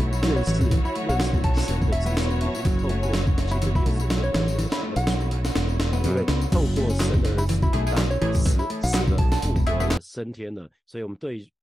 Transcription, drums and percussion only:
0.13 tambourine medium
0.23 snare loud
0.23 closed hi-hat medium
0.23 tambourine soft
0.37 tambourine soft
0.47 closed hi-hat medium
0.61 kick medium
0.61 tambourine medium
0.71 kick loud
0.71 closed hi-hat medium
0.71 tambourine soft
0.85 tambourine soft
0.96 closed hi-hat medium
1.09 tambourine medium
1.20 snare loud
1.20 closed hi-hat medium
1.20 tambourine soft
1.33 kick medium
1.33 tambourine soft
1.44 kick medium
1.44 closed hi-hat medium
1.57 snare medium
1.57 tambourine medium
1.68 closed hi-hat medium
1.68 tambourine medium
1.82 kick medium
1.82 tambourine soft
1.93 closed hi-hat medium
2.06 tambourine medium
2.17 snare loud
2.17 closed hi-hat medium
2.17 tambourine soft
2.30 tambourine soft
2.41 closed hi-hat medium
2.55 tambourine medium
2.65 kick loud
2.65 closed hi-hat medium
2.65 tambourine medium
2.79 tambourine soft
2.89 closed hi-hat medium
3.03 tambourine medium
3.13 snare loud
3.13 closed hi-hat medium
3.13 tambourine soft
3.27 kick medium
3.27 tambourine soft
3.38 snare soft
3.38 closed hi-hat medium
3.51 tambourine medium
3.62 closed hi-hat medium
3.62 tambourine medium
3.75 kick medium
3.75 tambourine soft
3.86 closed hi-hat medium
4.00 tambourine medium
4.10 snare loud
4.10 closed hi-hat medium
4.10 tambourine soft
4.24 tambourine soft
4.34 snare loud
4.34 closed hi-hat medium
4.48 tambourine medium
4.59 closed hi-hat medium
4.59 tambourine medium
4.72 snare loud
4.72 closed hi-hat medium
4.72 tambourine soft
4.96 closed hi-hat medium
4.96 tambourine medium
5.07 snare loud
5.07 closed hi-hat medium
5.07 tambourine medium
5.20 tambourine soft
5.31 closed hi-hat medium
5.45 snare medium
5.45 tambourine medium
5.55 snare loud
5.55 closed hi-hat medium
5.55 tambourine medium
5.69 tambourine soft
5.80 snare loud
5.80 closed hi-hat medium
5.93 tambourine medium
6.04 closed hi-hat medium
6.04 tambourine medium
6.17 tambourine soft
6.28 snare loud
6.28 closed hi-hat medium
6.41 tambourine medium
6.52 kick loud
6.52 closed hi-hat medium
6.52 crash medium
6.52 tambourine medium
6.66 tambourine soft
6.76 closed hi-hat medium
6.90 tambourine medium
7.00 snare loud
7.00 clap loud
7.00 closed hi-hat medium
7.00 tambourine medium
7.14 kick loud
7.14 tambourine soft
7.25 snare soft
7.25 closed hi-hat medium
7.38 tambourine medium
7.49 closed hi-hat medium
7.49 tambourine medium
7.62 kick medium
7.62 tambourine soft
7.73 closed hi-hat medium
7.87 tambourine medium
7.97 snare loud
7.97 clap loud
7.97 closed hi-hat medium
7.97 tambourine medium
8.11 tambourine soft
8.22 closed hi-hat medium
8.35 kick loud
8.35 tambourine medium
8.46 kick loud
8.46 closed hi-hat medium
8.46 tambourine medium
8.59 tambourine soft
8.70 closed hi-hat medium
8.83 tambourine medium
8.94 snare loud
8.94 clap loud
8.94 closed hi-hat medium
8.94 tambourine medium
9.07 kick loud
9.07 tambourine soft
9.18 kick loud
9.18 closed hi-hat medium
9.32 snare medium
9.32 tambourine medium
9.42 closed hi-hat medium
9.42 tambourine medium
9.56 kick medium
9.56 tambourine soft
9.67 closed hi-hat medium
9.80 tambourine medium
9.91 snare loud
9.91 clap loud
9.91 closed hi-hat medium
9.91 tambourine medium

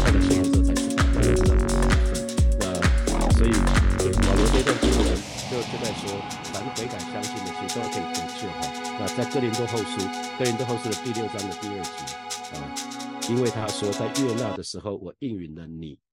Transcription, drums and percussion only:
0.07 kick loud
0.07 snare loud
0.07 clap loud
0.07 closed hi-hat medium
0.07 shekere soft
0.07 shaker loud
0.21 closed hi-hat soft
0.21 shekere soft
0.30 open hi-hat medium
0.30 shaker medium
0.30 shekere loud
0.44 closed hi-hat medium
0.44 shekere soft
0.53 kick loud
0.53 closed hi-hat medium
0.53 shekere medium
0.53 shaker medium
0.67 closed hi-hat soft
0.76 cross-stick medium
0.76 snare soft
0.76 open hi-hat loud
0.76 shekere medium
0.76 shaker medium
0.90 closed hi-hat medium
0.90 shekere soft
0.99 kick loud
0.99 snare loud
0.99 clap loud
0.99 closed hi-hat medium
0.99 shekere medium
0.99 shaker medium
1.13 closed hi-hat soft
1.23 open hi-hat loud
1.23 shaker medium
1.23 shekere medium
1.36 closed hi-hat medium
1.36 shekere soft
1.46 kick loud
1.46 closed hi-hat medium
1.46 shaker medium
1.46 shekere soft
1.60 closed hi-hat soft
1.69 open hi-hat medium
1.69 open hi-hat loud
1.69 shekere medium
1.82 cross-stick medium
1.82 closed hi-hat medium
1.82 shekere soft
1.91 kick loud
1.91 snare loud
1.91 clap loud
1.91 closed hi-hat medium
1.91 shaker medium
1.91 shekere medium
2.06 closed hi-hat soft
2.06 shekere soft
2.15 open hi-hat medium
2.15 shekere medium
2.15 shaker medium
2.29 closed hi-hat medium
2.29 shekere soft
2.38 kick loud
2.38 closed hi-hat medium
2.38 shaker loud
2.38 shekere soft
2.52 closed hi-hat soft
2.61 cross-stick medium
2.61 snare soft
2.61 open hi-hat loud
2.61 shekere medium
2.61 shaker medium
2.75 closed hi-hat medium
2.75 shekere soft
2.84 kick loud
2.84 snare loud
2.84 clap loud
2.84 closed hi-hat medium
2.84 shekere medium
2.84 shaker medium
2.98 closed hi-hat soft
3.07 open hi-hat medium
3.07 shekere medium
3.07 shaker medium
3.21 closed hi-hat medium
3.21 shekere soft
3.30 kick loud
3.30 closed hi-hat medium
3.30 shaker loud
3.30 shekere medium
3.44 closed hi-hat soft
3.53 clap soft
3.53 open hi-hat loud
3.53 shekere loud
3.53 shaker medium
3.67 cross-stick medium
3.67 snare medium
3.67 closed hi-hat medium
3.67 shekere soft
3.76 kick loud
3.76 snare loud
3.76 clap loud
3.76 closed hi-hat medium
3.76 shaker loud
3.76 shekere medium
3.90 closed hi-hat soft
3.90 shekere soft
3.99 open hi-hat medium
3.99 shekere medium
3.99 shaker medium
4.13 closed hi-hat medium
4.13 shekere soft
4.23 snare medium
4.23 closed hi-hat medium
4.23 shekere medium
4.23 shaker loud
4.36 snare medium
4.36 closed hi-hat soft
4.36 shekere soft
4.45 snare soft
4.45 open hi-hat loud
4.45 shaker medium
4.45 shekere medium
4.53 snare medium
4.59 closed hi-hat medium
4.59 shekere soft
4.68 snare medium
4.68 snare loud
4.68 clap loud
4.68 closed hi-hat medium
4.68 shekere soft
4.68 shaker medium
4.82 snare loud
4.82 closed hi-hat soft
4.82 shekere soft
4.82 shaker medium
4.84 snare loud
4.92 snare loud
4.92 open hi-hat medium
4.92 shaker medium
4.92 shekere medium
5.00 snare loud
5.05 snare loud
5.05 closed hi-hat medium
5.05 shaker medium
5.05 shekere soft
5.15 shekere soft
5.38 shekere medium
5.52 shekere soft
5.61 shekere soft
5.84 shekere medium
5.98 shekere soft
6.07 shekere soft
6.30 shekere medium
6.44 shekere soft
6.54 shekere soft
6.76 shekere medium
6.90 shekere soft
6.99 shekere soft
7.23 shekere medium
7.36 shekere soft
7.46 shekere soft
7.69 shekere medium
7.83 shekere soft
7.92 shekere medium
8.15 shekere medium
8.29 shekere soft
8.38 shekere soft
8.62 shekere loud
8.75 shekere soft
8.84 shekere medium
9.07 shekere medium
9.22 shekere soft
9.31 shekere soft
9.54 shekere medium
9.68 shekere soft
9.76 shekere medium
9.99 shekere medium
10.13 shekere soft
10.23 shekere medium
10.45 shekere medium
10.59 shekere soft
10.68 shekere soft
10.83 shekere soft
10.92 shekere medium
11.05 shekere soft
11.14 shekere soft
11.39 shekere medium
11.52 shekere soft
11.62 shekere soft
11.84 shekere medium
11.98 shekere soft
12.07 shekere soft
12.31 shekere medium
12.44 shekere soft
12.54 shekere soft
12.77 shekere medium
12.91 shekere soft
13.00 shekere soft
13.22 shekere medium
13.36 shekere soft
13.46 shekere medium
13.69 shekere medium
13.83 shekere soft
13.92 shekere medium
14.15 shekere loud
14.29 shekere soft
14.38 shekere soft

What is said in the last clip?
后来信主之后才知道，慢慢知道这个部分。那啊，所以这个保罗这一段经文就就在说，凡悔改相信的，其实都可以得救哈。那在哥林多后书，哥林多后书的第六章的第二节啊，因为他说，在悦纳的时候，我应允了你；